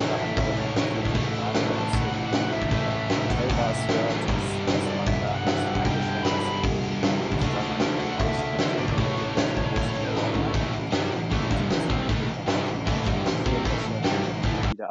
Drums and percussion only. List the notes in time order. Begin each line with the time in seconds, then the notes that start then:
0.18 crash
0.37 kick, crash
0.57 crash
0.76 snare, crash
0.95 crash
1.05 kick, snare
1.15 kick, crash
1.35 crash
1.54 snare, crash
1.74 crash
1.93 kick, crash
2.14 crash
2.32 snare, crash
2.52 crash
2.62 kick
2.71 kick, crash
2.91 crash
3.10 snare, crash
3.30 kick, crash
3.49 kick, crash
3.69 crash
3.89 snare, crash
4.08 snare
4.28 kick, crash
4.48 crash
4.67 snare, crash
4.87 crash
5.07 kick, crash
5.27 crash
5.46 snare, crash
5.66 crash
5.75 kick
5.85 kick, crash
6.05 crash
6.25 snare, crash
6.45 crash
6.64 kick, crash
6.83 crash
7.03 snare, crash
7.22 crash
7.32 kick
7.41 kick, crash
7.61 snare, crash
7.80 snare, crash
8.00 crash
8.19 kick, crash
8.39 crash
8.59 snare, crash
8.78 crash
8.88 kick
8.98 kick, crash
9.17 crash
9.37 snare, crash
9.57 kick, crash
9.76 kick, crash
9.95 crash
10.15 snare
10.34 floor tom
10.54 kick, crash
10.73 crash
10.92 snare, crash
11.12 crash
11.32 kick, crash
11.50 kick, crash
11.70 snare, crash
11.90 kick, crash
12.09 kick, crash
12.29 crash
12.48 snare, crash
12.68 crash
12.87 kick, crash
13.07 kick, crash
13.26 snare, crash
13.46 kick, crash
13.65 kick, crash
13.85 crash
14.04 snare, crash
14.24 crash
14.43 kick, crash
14.63 kick, crash